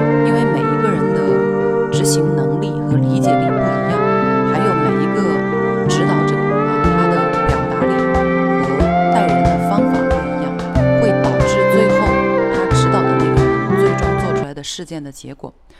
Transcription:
Already playing: D3 G3 A#3 D4 G4 A#4
0.30 G3
0.62 A4
0.94 G3 A4
1.05 A#4
1.28 G4
1.61 A#4
1.93 D3 A#4
2.26 G3
2.91 C3 G3 C4 E4
3.24 D5 F5
3.49 A4
3.57 G4 E5
3.90 G3 G#4
4.02 A4
4.22 C4
4.54 A4 G5
4.87 G3 A#3 D4 G4
5.20 A4
5.53 A#4
5.86 D3 A#3 F#4
5.99 G4
6.19 G3
6.50 G#4 D5
6.63 A4
6.84 F3 C4 F4 A4, cajon bass, cajon slap
7.17 G5
7.33 cajon slap
7.49 cajon bass
7.81 C4 G4 C5
7.99 cajon slap
8.14 G5, cajon bass, cajon slap
8.31 cajon slap
8.63 cajon slap
8.79 F3 D4 F4 E5, cajon bass, cajon slap
8.92 F5
9.13 G5
9.29 cajon slap
9.45 cajon bass
9.78 C4 C5
9.94 cajon slap
10.11 G5, cajon bass, cajon slap
10.27 cajon slap
10.59 cajon slap
10.75 C3 G3 C4 E4 E5, cajon bass, cajon slap
10.80 D5
11.09 G5
11.24 cajon slap
11.40 C5, cajon bass
11.74 G3 G4
11.90 cajon slap
12.06 G5, cajon bass, cajon slap
12.22 cajon slap
12.38 A#4
12.54 cajon slap
12.70 C3 A3 C4 A4, cajon bass, cajon slap
13.04 G5
13.20 cajon slap
13.37 G4, cajon bass
13.69 G3 G4, cajon slap
13.86 cajon slap
14.02 G5, cajon bass, cajon slap
14.19 cajon bass
14.36 cajon slap

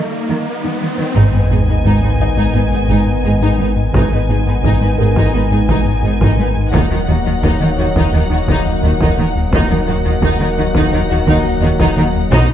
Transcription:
Already playing: G3 A#3 D#4 D#5, riser
0.29 D#3
0.64 D#3 D#4
0.81 D#3
0.98 D#3 G3
1.14 G#1 G#2 D#3 G#3 B3 D#4 D#5 G#5, taiko, sub drop
1.32 G#2 B3 D#4 B4
1.50 G#1 G#2 B3 D#4 G#4
1.67 G#2 B3 D#4 B4
1.84 G#1 G#2 G#3 D#4
2.02 G#2 G#3 D#4 B4
2.19 G#1 G#2 D#4 G#4 D#5
2.37 G#2 G#3 D#4
2.54 G#1 G#2 B3 D#4 B4
2.72 G#2 D#4 G#4
2.88 G#1 G#2 G#3 D#4
3.06 G#2
3.24 G#1 G#2 D#4 G#4
3.41 G#2 G#3 D#4
3.59 G#1 G#2 G#3 D#4 B4
3.76 G#2
3.93 G#1 G#2 D#3 G#3 B3 D#4 B4 D#5 G#5, taiko
4.11 G#2 B3 D#4 B4
4.29 G#1 G#2 B3 D#4 G#4
4.46 G#2 B3 D#4 B4
4.63 G#1 G#2 G#3 D#4, taiko
4.81 G#2 G#3 D#4 B4
4.98 G#1 G#2 D#4 G#4 A#4
5.16 G#2 G#3 D#4, taiko
5.33 G#1 G#2 B3 D#4 B4
5.51 G#2 D#4 G#4
5.68 G#1 G#2 G#3 D#4, taiko
5.85 G#2
6.03 G#1 G#2 D#4 G#4
6.21 G#2 G#3 D#4, taiko
6.37 G#1 G#2 G#3 D#4 B4
6.56 G#2
6.72 D#1 D#2 D#3 F#3 A#3 D#4 D#5 F#5, taiko
6.90 D#2 D#3 F#3 D#4 A#4
7.08 D#2 D#3 F#3 D#4 F#4
7.24 D#2 D#3 F#3 D#4 A#4
7.42 D#2 D#3 D#4, taiko
7.60 D#3 A#3 D#4 A#4
7.77 D#2 D#3 D#4 F#4 C#5
7.95 D#2 D#3 D#4, taiko
8.13 D#2 D#3 F#3 D#4 A#4
8.30 D#2 D#3 D#4 F#4
8.47 D#2 D#3 D#4, taiko
8.66 D#2
8.83 D#2 D#3 D#4 F#4
9.01 D#2 D#3 D#4, taiko
9.17 D#2 D#3 A#3 D#4 A#4
9.36 D#2
9.51 D#1 D#2 D#3 F#3 A#3 D#4 D#5 F#5, taiko
9.70 D#2 D#3 F#3 D#4 A#4
9.87 D#2 D#3 F#3 D#4 F#4
10.05 D#2 D#3 F#3 D#4 A#4
10.22 D#2 D#3 D#4, taiko
10.40 D#3 A#3 D#4 A#4
10.57 D#2 D#3 D#4 F#4
10.75 D#2 D#3 D#4, taiko
10.91 D#2 D#3 F#3 D#4 A#4
11.10 D#2 D#3 D#4 F#4
11.27 D#2 D#3 D#4, taiko
11.45 D#2
11.62 D#2 D#3 D#4 F#4
11.79 D#2 D#3 D#4, taiko
11.96 D#2 D#3 A#3 D#4 A#4
12.16 D#2
12.31 B1 B2 F#3 B3 D#4 B4 F#5, taiko
12.49 B2 D#4 B4

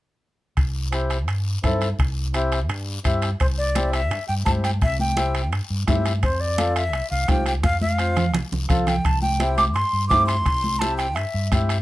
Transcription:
0.57 C2, bombo low, bombo rim, high timbale, long guiro
0.92 C4 E4 G4, bombo rim, high timbale, short guiro
1.10 bombo rim, high timbale, short guiro
1.28 G2, bombo rim, high timbale, long guiro
1.63 G2 C4 E4 A4, bombo low, bombo rim, high timbale, low timbale, short guiro
1.81 bombo rim, high timbale, short guiro
1.99 C2, bombo low, bombo rim, high timbale, long guiro
2.34 C4 E4 G4, bombo rim, high timbale, short guiro
2.52 bombo rim, high timbale, short guiro
2.69 G2, bombo rim, high timbale, long guiro
3.04 G2 C4 E4 G4, bombo low, bombo rim, high timbale, short guiro
3.22 bombo rim, high timbale, short guiro
3.40 C2 C5, bombo low, bombo rim, high conga, high timbale, long guiro
3.58 D5
3.75 C4 E4 G4, bombo rim, high conga, high timbale, short guiro
3.93 E5, bombo rim, high timbale, short guiro
4.11 G2, bombo rim, high conga, high timbale, long guiro
4.28 G2 G5
4.45 G2 C4 E4 G4 A5, bombo low, bombo rim, high conga, high timbale, short guiro
4.64 G5, bombo rim, high timbale, short guiro
4.81 C2 E5, bombo low, bombo rim, high conga, high timbale, long guiro
4.99 G5, high conga
5.16 C4 E4 G4, bombo rim, high conga, high timbale, short guiro
5.35 bombo rim, high timbale, short guiro
5.52 G2, bombo rim, high conga, high timbale, long guiro
5.70 G2
5.88 G2 C4 E4 G4, bombo low, bombo rim, high conga, high timbale, low timbale, short guiro
6.06 bombo rim, high timbale, short guiro
6.23 F2 C5, bombo low, bombo rim, high conga, high timbale, long guiro
6.40 D5
6.58 C4 F4 A4, bombo rim, high conga, high timbale, short guiro
6.76 E5, bombo rim, high timbale, short guiro
6.93 C2, bombo rim, high conga, high timbale, long guiro
7.10 C2 F5
7.28 C2 C4 F4 G4 G5, bombo low, bombo rim, high conga, high timbale, low timbale, short guiro
7.46 G5, bombo rim, high timbale, short guiro
7.63 F2 F5, bombo low, bombo rim, high conga, high timbale, long guiro
7.81 F5, high conga
7.98 C4 F4 C5, bombo rim, high timbale, short guiro
8.16 bombo rim, low conga, high timbale, short guiro
8.34 C2, bombo rim, low conga, high timbale, long guiro
8.52 C2, low conga
8.69 C2 C4 F4 A4, bombo low, bombo rim, low conga, high timbale, short guiro
8.87 G5, bombo rim, low conga, high timbale, short guiro
9.05 C2 A5, bombo low, bombo rim, high conga, high timbale, long guiro
9.22 G5, high conga
9.40 C4 E4 G4, bombo rim, high conga, high timbale, short guiro
9.58 D6, bombo rim, high conga, high timbale, short guiro
9.74 G2 C6, bombo rim, high conga, high timbale, long guiro
9.93 G2
10.09 G2 C4 E4 G4 D6, bombo low, bombo rim, high conga, high timbale, low timbale, short guiro
10.26 C6, bombo rim, high timbale, short guiro
10.46 C2, bombo low, bombo rim, high conga, high timbale, long guiro
10.64 high conga
10.79 C4 E4 G4 A5, bombo rim, high conga, high timbale, short guiro
10.97 G5, bombo rim, high timbale, short guiro
11.15 G2 E5, bombo rim, high conga, high timbale, long guiro
11.34 G2
11.52 G2 C4 E4 G4, bombo low, bombo rim, high conga, high timbale, short guiro
11.69 bombo rim, high timbale, short guiro

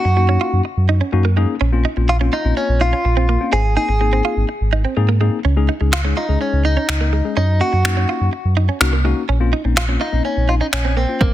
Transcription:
Already playing: F#4
0.05 F#2, muted clean electric guitar stroke
0.17 A#3 C#4 D#4 F#4, muted clean electric guitar stroke
0.29 C#4
0.41 F4
0.53 F#2
0.65 muted clean electric guitar stroke
0.77 F#2
0.89 D#4
1.01 C#4
1.12 F#2 A#3 C#4 D#4 F#4, muted clean electric guitar stroke
1.25 A#3
1.37 G#3 A#3 C#4 D#4 G#4
1.61 A#1 C#4
1.73 A#3 C4 C#4 F4
1.85 D#4
1.97 A#1 A#3 C4 C#4 F4, muted clean electric guitar stroke
2.09 F4, muted clean electric guitar stroke
2.21 A#3 C4 C#4 F4
2.33 D#4 F4
2.45 A#1 A#3 C4 C#4 F4
2.57 C#4, muted clean electric guitar stroke
2.69 A#1
2.81 D#4 F4
2.93 C#4
3.05 A#1, muted clean electric guitar stroke
3.17 C4
3.29 A#3
3.40 A#3 C4 C#4 F4
3.53 G#1 C4 G#4
3.77 A#3 C4 D#4 G#4
3.89 G#1, muted clean electric guitar stroke
4.01 A#3 C4 D#4 G#4, muted clean electric guitar stroke
4.13 C4
4.25 F4
4.37 G#1
4.49 muted clean electric guitar stroke
4.61 G#1
4.73 D#4
4.85 C4
4.97 G#2 A#3 C4 D#4 G#4, muted clean electric guitar stroke
5.09 A#3
5.21 G#3 A#3 C4 D#4 G#4
5.45 C#2 C#4
5.57 G#3 C#4 D#4 G#4
5.69 D#4
5.80 C#2 G#3 C#4 D#4 G#4, muted clean electric guitar stroke
5.93 F4, finger snap, muted clean electric guitar stroke
6.04 G#3 C#4 D#4 G#4
6.17 D#4 F4
6.29 C#2 G#3 C#4 D#4 G#4
6.41 C#4, muted clean electric guitar stroke
6.53 C#2
6.65 D#4
6.77 C#4
6.89 C#2, finger snap, muted clean electric guitar stroke
7.01 A#3
7.13 G#3
7.25 G#3 C#4 D#4 G#4
7.37 F#2 C#4 D#4
7.61 A#3 C#4 D#4 F#4
7.73 F#2, muted clean electric guitar stroke
7.85 A#3 C#4 D#4 F#4, finger snap, muted clean electric guitar stroke
7.97 C#4
8.09 F4
8.21 F#2
8.33 muted clean electric guitar stroke
8.45 F#2
8.57 D#4
8.69 C#4
8.80 C2 A#3 C#4 D#4 F#4, finger snap, muted clean electric guitar stroke
8.93 A#3
9.04 G#3 A#3 C#4 D#4 F#4
9.29 A#1 C#4
9.40 A#3 C4 C#4 F4
9.53 D#4
9.65 A#1 A#3 C4 C#4 D#4, muted clean electric guitar stroke
9.77 F4, finger snap, muted clean electric guitar stroke
9.88 A#3 C4 C#4 F4
10.01 D#4 F4
10.12 A#1 A#3 C4 C#4 D#4
10.25 C#4, muted clean electric guitar stroke
10.37 A#1
10.49 D#4 F4
10.61 C#4 D#4
10.73 A#1 C#4, finger snap, muted clean electric guitar stroke
10.85 C4
10.97 A#3 C4
11.08 A#3 C4 C#4 F4
11.21 G#1 A#3 C4, kick

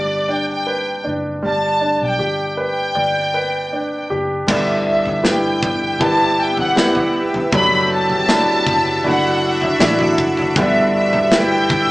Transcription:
Already playing: G1 G3 D4 B4 D5
0.28 D4
0.33 G5
0.51 G5
0.67 B4
1.04 F#1 D4
1.43 G1 G3 A5
1.81 D4
2.02 B1 G5
2.19 G1 G4
2.57 B4
2.63 G5
2.95 G1 D5
3.34 B4
3.73 D4
4.10 F#1 G4
4.46 G1 G2 D3 E3 G3 B3 G4 E5, kick, floor tom, crash
4.50 E4
4.88 E5
5.05 G1, floor tom
5.23 E4 G4 B4 G5, snare
5.62 G1, kick, floor tom
6.00 G1 E3 G3 B3 E4 G4 B4 A5, kick, floor tom
6.41 G5
6.57 F#5, floor tom
6.76 E3 G3 B3 E4 G4 B4, snare
6.95 floor tom
7.34 floor tom
7.52 F#1 F#3 A3 D4 E4 F#4 B5, kick, floor tom
7.94 A5
8.10 floor tom
8.28 F#3 A3 D4 E4 F#4, snare
8.66 F#1, kick, floor tom
9.04 F#1 F#3 A3 D4 E4 F#4 F#5, floor tom
9.62 E5, floor tom
9.79 A1 F#3 A3 D4 E4 F#4, snare
9.99 floor tom
10.18 F#1, kick
10.37 floor tom
10.55 G1 G2 D3 E3 G3 B3 E4 G4 E5, kick, floor tom
10.96 E5
11.12 G1, floor tom
11.32 E4 G4 B4 G5, snare
11.69 G1, kick, floor tom

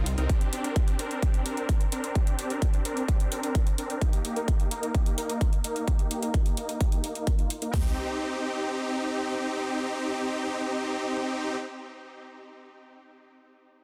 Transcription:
Already playing: C2
0.06 closed hi-hat
0.18 C2 C4 D#4 A#4, closed hi-hat
0.29 C4 D4 G4, kick, closed hi-hat
0.41 closed hi-hat
0.53 C4 D4 G4, closed hi-hat
0.64 C4 D4 A#4, closed hi-hat
0.76 C4 D4 G4, kick, closed hi-hat
0.88 closed hi-hat
0.99 C4 D4 A#4, closed hi-hat
1.11 closed hi-hat
1.22 C4 G4, kick, closed hi-hat
1.34 closed hi-hat
1.46 C4 D4 A#4, closed hi-hat
1.57 C4 D4 A#4, closed hi-hat
1.69 C4 D4 A#4, kick, closed hi-hat
1.81 closed hi-hat
1.92 C4 D4 A#4, closed hi-hat
2.04 closed hi-hat
2.15 C4 D4 G4, kick, closed hi-hat
2.27 closed hi-hat
2.39 C4 D4 G4, closed hi-hat
2.50 C4 D4 A#4, closed hi-hat
2.62 C4 D4, kick, closed hi-hat
2.74 closed hi-hat
2.85 C4 D4 A#4, closed hi-hat
2.97 closed hi-hat
3.08 C4 G4, kick, closed hi-hat
3.20 closed hi-hat
3.32 C4 D4 A#4, closed hi-hat
3.43 C4 D4 A#4, closed hi-hat
3.55 C4 D4 A#4, kick, closed hi-hat
3.67 closed hi-hat
3.78 C4 D4 A#4, closed hi-hat
3.90 closed hi-hat
4.01 A#3 D#4 G4, kick, closed hi-hat
4.13 closed hi-hat
4.25 A#3 D#4 G4, closed hi-hat
4.36 A#3 D#4 A#4, closed hi-hat
4.48 A#3 D#4 G4, kick, closed hi-hat
4.60 closed hi-hat
4.71 A#3 D#4 A#4, closed hi-hat
4.83 closed hi-hat
4.95 A#3 D#4 G4, kick, closed hi-hat
5.06 closed hi-hat
5.18 A#3 D#4 A#4, closed hi-hat
5.29 A#3 D#4 A#4, closed hi-hat
5.41 A#3 D#4, kick, closed hi-hat
5.53 closed hi-hat
5.64 A#3 D#4 A#4, closed hi-hat
5.76 closed hi-hat
5.88 G4, kick, closed hi-hat
5.99 closed hi-hat
6.11 A#3 D#4 G4, closed hi-hat
6.22 A#3 D#4 A#4, closed hi-hat
6.34 kick, closed hi-hat
6.46 closed hi-hat
6.57 A#3 D#4 A#4, closed hi-hat
6.69 closed hi-hat
6.81 G4, kick, closed hi-hat
6.92 closed hi-hat
7.04 A#3 D#4 A#4, closed hi-hat
7.15 A#3 D#4 A#4, closed hi-hat
7.27 kick, closed hi-hat
7.39 A#3 D#4 F4, closed hi-hat
7.50 closed hi-hat
7.62 A#3 D#4 A#4, closed hi-hat
7.74 C4 D#4 G4, kick, floor tom, open hi-hat

